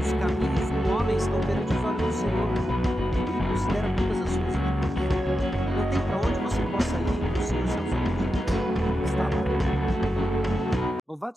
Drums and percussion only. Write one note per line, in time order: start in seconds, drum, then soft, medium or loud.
0.15 high conga medium
0.28 floor tom medium
0.28 low conga medium
0.43 high conga medium
0.56 kick loud
0.56 floor tom medium
0.85 kick medium
0.85 high conga medium
0.99 floor tom medium
1.42 floor tom medium
1.42 low conga medium
1.70 kick loud
1.70 floor tom medium
1.70 low conga medium
1.99 floor tom medium
1.99 low conga medium
2.14 high conga medium
2.43 high conga medium
2.56 floor tom medium
2.56 low conga medium
2.72 high conga medium
2.84 kick loud
2.84 floor tom medium
3.13 kick medium
3.13 high conga medium
3.27 floor tom medium
3.70 floor tom medium
3.70 low conga medium
3.98 kick loud
3.98 floor tom medium
3.98 low conga medium
4.26 floor tom medium
4.40 high conga medium
4.68 high conga medium
4.82 floor tom medium
4.82 low conga medium
4.97 high conga medium
5.10 kick loud
5.10 floor tom medium
5.38 kick medium
5.38 high conga medium
5.52 floor tom medium
5.95 floor tom medium
5.95 low conga medium
6.23 kick loud
6.23 floor tom medium
6.23 low conga medium
6.51 floor tom medium
6.51 low conga medium
6.66 high conga medium
6.80 snare medium
6.94 floor tom medium
6.94 mid tom medium
6.94 high conga medium
7.07 kick medium
7.07 floor tom medium
7.07 mid tom medium
7.07 high conga medium
7.07 low conga medium
7.21 high conga medium
7.35 kick loud
7.35 floor tom medium
7.63 high conga medium
7.77 floor tom medium
8.05 floor tom medium
8.05 high conga soft
8.19 high tom medium
8.19 low conga medium
8.34 kick medium
8.34 low conga medium
8.47 kick medium
8.47 floor tom medium
8.47 splash medium
8.47 low conga medium
8.76 floor tom medium
8.76 low conga medium
8.89 high conga medium
9.17 high conga medium
9.32 floor tom medium
9.32 low conga medium
9.47 high conga medium
9.60 kick loud
9.60 floor tom medium
9.88 kick medium
9.88 high conga medium
10.03 floor tom medium
10.44 floor tom medium
10.44 low conga medium
10.72 kick loud
10.72 floor tom medium
10.72 low conga medium